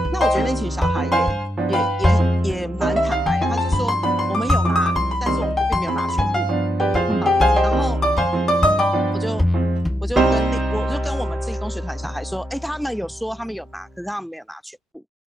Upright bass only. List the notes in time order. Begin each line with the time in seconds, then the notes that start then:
0.05 C2
0.81 F2
1.27 G2
2.04 F2
2.50 C2
3.26 F2
3.72 G2
4.49 F2
4.95 C2
5.72 F2
6.18 G2
6.94 F2
7.40 C2
8.17 F2
8.62 G2
9.39 F2
9.85 C2
10.16 C2